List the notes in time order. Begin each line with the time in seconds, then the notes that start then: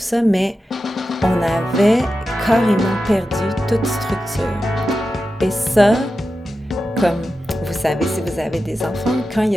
0.71 snare
0.84 snare
0.96 snare
1.09 snare
1.21 A1 E3 B3 C#4 A4 C#5, kick, closed hi-hat
1.47 B1 F#3 D4 F#4, kick, closed hi-hat
1.73 C#3 B3 E4 A4 C#5, snare, closed hi-hat
1.99 C#2 F#3 D4 F#4, kick, closed hi-hat
2.26 A1 C#3 B3 E4, closed hi-hat
2.52 B1 B3 A4 B4, kick, closed hi-hat
2.77 A1 C#3 B3 E4 A4 C#5, snare, closed hi-hat
3.04 F1, closed hi-hat
3.31 F#1 F#3 A3 C#4 F#4 A4 C#5, kick, closed hi-hat
3.57 G#1 C#3 A3 F#4, kick, closed hi-hat
3.82 C#3 A3 C#4 F#4 A4 C#5, snare, closed hi-hat
4.09 A1, kick, closed hi-hat
4.35 F#1 E3 C#4 E4, kick, closed hi-hat
4.61 G#1 C#3 A3 F#4 E5, closed hi-hat
4.75 snare
4.88 F#1 F#3 C#4 F#4 A4 C#5, snare, closed hi-hat
5.14 G#1, kick, closed hi-hat
5.40 A1 B3 A4 C#5, kick, closed hi-hat
5.67 B1, kick, closed hi-hat
5.80 B3 A4 C#5
5.92 A2 B3 E4 A4 C#5, snare, closed hi-hat
6.18 E2, kick, closed hi-hat
6.45 C#2, closed hi-hat
6.70 B3 A4 C5, kick, closed hi-hat
6.77 C#5
6.85 A1
6.96 C#2 B3 E4 A4 C#5, snare, closed hi-hat
7.23 F1, closed hi-hat
7.49 F#1 A3 F#4 C#5, kick, closed hi-hat
7.75 A1, kick, closed hi-hat
7.88 G#3 F#4 C#5
7.95 A3
8.01 F#2 C#4 F#4 A4 C#5, snare, closed hi-hat
8.27 C#2, kick, closed hi-hat
8.53 A1, kick, closed hi-hat
8.80 A3 F#4 C#5, closed hi-hat
8.93 F#1, snare
9.06 A1 C#4 F#4 A4 C#5, snare, closed hi-hat
9.32 A#1, closed hi-hat